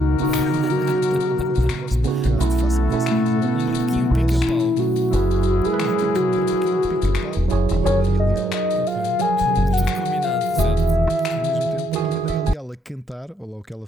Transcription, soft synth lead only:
0, 0, Header, 1, 2, 480
1, 0, Start_track
1, 0, Tempo, 681818
1, 1678, Time_signature, 4, 2, 24, 8
1, 8824, End_track
2, 0, Start_track
2, 0, Title_t, "Soft synth lead"
2, 0, Program_c, 0, 80
2, 0, Note_on_c, 0, 63, 102
2, 118, Note_off_c, 0, 63, 0
2, 162, Note_on_c, 0, 63, 108
2, 503, Note_on_c, 0, 66, 115
2, 514, Note_off_c, 0, 63, 0
2, 1451, Note_off_c, 0, 66, 0
2, 2188, Note_on_c, 0, 57, 82
2, 2420, Note_on_c, 0, 59, 83
2, 2430, Note_off_c, 0, 57, 0
2, 2649, Note_off_c, 0, 59, 0
2, 2663, Note_on_c, 0, 59, 99
2, 2896, Note_on_c, 0, 64, 114
2, 2907, Note_off_c, 0, 59, 0
2, 3374, Note_on_c, 0, 66, 96
2, 3385, Note_off_c, 0, 64, 0
2, 3982, Note_on_c, 0, 68, 116
2, 3993, Note_off_c, 0, 66, 0
2, 4335, Note_on_c, 0, 66, 123
2, 4346, Note_off_c, 0, 68, 0
2, 5287, Note_off_c, 0, 66, 0
2, 5526, Note_on_c, 0, 73, 92
2, 5624, Note_off_c, 0, 73, 0
2, 5769, Note_on_c, 0, 75, 92
2, 5987, Note_off_c, 0, 75, 0
2, 6013, Note_on_c, 0, 75, 91
2, 6246, Note_on_c, 0, 77, 106
2, 6257, Note_off_c, 0, 75, 0
2, 6485, Note_on_c, 0, 80, 127
2, 6496, Note_off_c, 0, 77, 0
2, 6851, Note_on_c, 0, 78, 105
2, 6861, Note_off_c, 0, 80, 0
2, 7199, Note_off_c, 0, 78, 0
2, 7209, Note_on_c, 0, 77, 100
2, 7451, Note_on_c, 0, 76, 113
2, 7461, Note_off_c, 0, 77, 0
2, 8824, Note_off_c, 0, 76, 0
2, 8824, End_track
0, 0, End_of_file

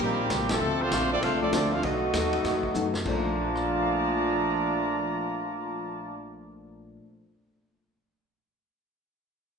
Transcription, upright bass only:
0, 0, Header, 1, 2, 480
1, 0, Start_track
1, 0, Key_signature, -2, "major"
1, 0, Tempo, 306592
1, 950, Time_signature, 4, 2, 24, 8
1, 15000, End_track
2, 0, Start_track
2, 0, Title_t, "Upright bass"
2, 0, Program_c, 0, 32
2, 0, Note_on_c, 0, 34, 97
2, 455, Note_off_c, 0, 34, 0
2, 469, Note_on_c, 0, 36, 111
2, 626, Note_off_c, 0, 36, 0
2, 626, Note_on_c, 0, 34, 67
2, 780, Note_off_c, 0, 34, 0
2, 790, Note_on_c, 0, 31, 78
2, 934, Note_off_c, 0, 31, 0
2, 943, Note_on_c, 0, 38, 89
2, 1412, Note_off_c, 0, 38, 0
2, 1433, Note_on_c, 0, 34, 97
2, 1897, Note_off_c, 0, 34, 0
2, 1910, Note_on_c, 0, 36, 92
2, 2376, Note_off_c, 0, 36, 0
2, 2385, Note_on_c, 0, 38, 108
2, 2853, Note_off_c, 0, 38, 0
2, 2861, Note_on_c, 0, 35, 92
2, 3331, Note_off_c, 0, 35, 0
2, 3340, Note_on_c, 0, 39, 97
2, 3810, Note_off_c, 0, 39, 0
2, 3822, Note_on_c, 0, 41, 103
2, 4287, Note_off_c, 0, 41, 0
2, 4297, Note_on_c, 0, 42, 101
2, 4769, Note_off_c, 0, 42, 0
2, 4780, Note_on_c, 0, 34, 104
2, 10911, Note_off_c, 0, 34, 0
2, 15000, End_track
0, 0, End_of_file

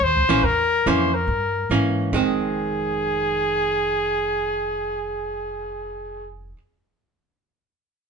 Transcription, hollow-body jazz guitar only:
0, 0, Header, 1, 2, 480
1, 0, Start_track
1, 0, Key_signature, -4, "minor"
1, 0, Tempo, 425532
1, 486, Time_signature, 4, 2, 24, 8
1, 9126, End_track
2, 0, Start_track
2, 0, Title_t, "Hollow-body jazz guitar"
2, 0, Program_c, 0, 26
2, 326, Note_on_c, 0, 52, 69
2, 334, Note_on_c, 0, 58, 69
2, 338, Note_on_c, 0, 61, 75
2, 473, Note_off_c, 0, 52, 0
2, 477, Note_off_c, 0, 58, 0
2, 479, Note_off_c, 0, 61, 0
2, 977, Note_on_c, 0, 52, 64
2, 983, Note_on_c, 0, 58, 68
2, 992, Note_on_c, 0, 61, 66
2, 1251, Note_off_c, 0, 52, 0
2, 1254, Note_off_c, 0, 58, 0
2, 1259, Note_off_c, 0, 61, 0
2, 1928, Note_on_c, 0, 52, 52
2, 1934, Note_on_c, 0, 58, 51
2, 1937, Note_on_c, 0, 61, 56
2, 2398, Note_off_c, 0, 52, 0
2, 2402, Note_on_c, 0, 51, 60
2, 2408, Note_off_c, 0, 58, 0
2, 2410, Note_off_c, 0, 61, 0
2, 2418, Note_on_c, 0, 56, 60
2, 2435, Note_on_c, 0, 60, 61
2, 7402, Note_off_c, 0, 51, 0
2, 7417, Note_off_c, 0, 56, 0
2, 7435, Note_off_c, 0, 60, 0
2, 9126, End_track
0, 0, End_of_file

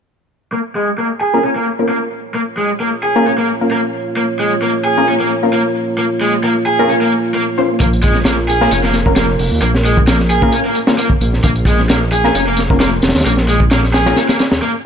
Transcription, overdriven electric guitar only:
0, 0, Header, 1, 2, 480
1, 0, Start_track
1, 0, Key_signature, -5, "minor"
1, 0, Tempo, 454545
1, 562, Time_signature, 4, 2, 24, 8
1, 15691, End_track
2, 0, Start_track
2, 0, Title_t, "Overdriven electric guitar"
2, 0, Program_c, 0, 29
2, 555, Note_on_c, 0, 58, 73
2, 608, Note_off_c, 0, 58, 0
2, 796, Note_on_c, 0, 56, 67
2, 921, Note_off_c, 0, 56, 0
2, 1037, Note_on_c, 0, 58, 72
2, 1123, Note_off_c, 0, 58, 0
2, 1277, Note_on_c, 0, 68, 90
2, 1508, Note_off_c, 0, 68, 0
2, 1515, Note_on_c, 0, 61, 73
2, 1569, Note_off_c, 0, 61, 0
2, 1645, Note_on_c, 0, 58, 74
2, 1753, Note_off_c, 0, 58, 0
2, 1994, Note_on_c, 0, 58, 78
2, 2082, Note_off_c, 0, 58, 0
2, 2477, Note_on_c, 0, 58, 79
2, 2529, Note_off_c, 0, 58, 0
2, 2719, Note_on_c, 0, 56, 67
2, 2843, Note_off_c, 0, 56, 0
2, 2958, Note_on_c, 0, 58, 80
2, 3043, Note_off_c, 0, 58, 0
2, 3200, Note_on_c, 0, 68, 95
2, 3430, Note_off_c, 0, 68, 0
2, 3441, Note_on_c, 0, 61, 76
2, 3491, Note_off_c, 0, 61, 0
2, 3570, Note_on_c, 0, 58, 73
2, 3676, Note_off_c, 0, 58, 0
2, 3921, Note_on_c, 0, 58, 74
2, 4005, Note_off_c, 0, 58, 0
2, 4401, Note_on_c, 0, 58, 80
2, 4451, Note_off_c, 0, 58, 0
2, 4641, Note_on_c, 0, 56, 70
2, 4764, Note_off_c, 0, 56, 0
2, 4881, Note_on_c, 0, 58, 75
2, 4965, Note_off_c, 0, 58, 0
2, 5119, Note_on_c, 0, 68, 95
2, 5349, Note_off_c, 0, 68, 0
2, 5361, Note_on_c, 0, 61, 76
2, 5412, Note_off_c, 0, 61, 0
2, 5489, Note_on_c, 0, 58, 74
2, 5595, Note_off_c, 0, 58, 0
2, 5841, Note_on_c, 0, 58, 81
2, 5925, Note_off_c, 0, 58, 0
2, 6318, Note_on_c, 0, 58, 77
2, 6370, Note_off_c, 0, 58, 0
2, 6558, Note_on_c, 0, 56, 72
2, 6682, Note_off_c, 0, 56, 0
2, 6798, Note_on_c, 0, 58, 78
2, 6883, Note_off_c, 0, 58, 0
2, 7034, Note_on_c, 0, 68, 91
2, 7267, Note_off_c, 0, 68, 0
2, 7276, Note_on_c, 0, 61, 76
2, 7329, Note_off_c, 0, 61, 0
2, 7407, Note_on_c, 0, 58, 71
2, 7514, Note_off_c, 0, 58, 0
2, 7757, Note_on_c, 0, 58, 76
2, 7843, Note_off_c, 0, 58, 0
2, 8238, Note_on_c, 0, 58, 76
2, 8290, Note_off_c, 0, 58, 0
2, 8478, Note_on_c, 0, 56, 71
2, 8602, Note_off_c, 0, 56, 0
2, 8717, Note_on_c, 0, 58, 79
2, 8803, Note_off_c, 0, 58, 0
2, 8959, Note_on_c, 0, 68, 87
2, 9189, Note_off_c, 0, 68, 0
2, 9200, Note_on_c, 0, 61, 77
2, 9251, Note_off_c, 0, 61, 0
2, 9329, Note_on_c, 0, 58, 71
2, 9435, Note_off_c, 0, 58, 0
2, 9679, Note_on_c, 0, 58, 75
2, 9764, Note_off_c, 0, 58, 0
2, 10157, Note_on_c, 0, 58, 81
2, 10209, Note_off_c, 0, 58, 0
2, 10400, Note_on_c, 0, 56, 74
2, 10523, Note_off_c, 0, 56, 0
2, 10638, Note_on_c, 0, 58, 79
2, 10724, Note_off_c, 0, 58, 0
2, 10880, Note_on_c, 0, 68, 90
2, 11110, Note_off_c, 0, 68, 0
2, 11120, Note_on_c, 0, 61, 79
2, 11171, Note_off_c, 0, 61, 0
2, 11247, Note_on_c, 0, 58, 76
2, 11354, Note_off_c, 0, 58, 0
2, 11598, Note_on_c, 0, 58, 79
2, 11683, Note_off_c, 0, 58, 0
2, 12080, Note_on_c, 0, 58, 78
2, 12131, Note_off_c, 0, 58, 0
2, 12319, Note_on_c, 0, 56, 68
2, 12443, Note_off_c, 0, 56, 0
2, 12561, Note_on_c, 0, 58, 77
2, 12645, Note_off_c, 0, 58, 0
2, 12800, Note_on_c, 0, 68, 99
2, 13030, Note_off_c, 0, 68, 0
2, 13040, Note_on_c, 0, 61, 74
2, 13091, Note_off_c, 0, 61, 0
2, 13169, Note_on_c, 0, 58, 75
2, 13275, Note_off_c, 0, 58, 0
2, 13519, Note_on_c, 0, 58, 78
2, 13604, Note_off_c, 0, 58, 0
2, 14000, Note_on_c, 0, 58, 76
2, 14051, Note_off_c, 0, 58, 0
2, 14239, Note_on_c, 0, 56, 72
2, 14363, Note_off_c, 0, 56, 0
2, 14480, Note_on_c, 0, 58, 81
2, 14564, Note_off_c, 0, 58, 0
2, 14716, Note_on_c, 0, 68, 95
2, 14948, Note_off_c, 0, 68, 0
2, 14958, Note_on_c, 0, 61, 72
2, 15010, Note_off_c, 0, 61, 0
2, 15087, Note_on_c, 0, 58, 74
2, 15194, Note_off_c, 0, 58, 0
2, 15440, Note_on_c, 0, 58, 82
2, 15524, Note_off_c, 0, 58, 0
2, 15691, End_track
0, 0, End_of_file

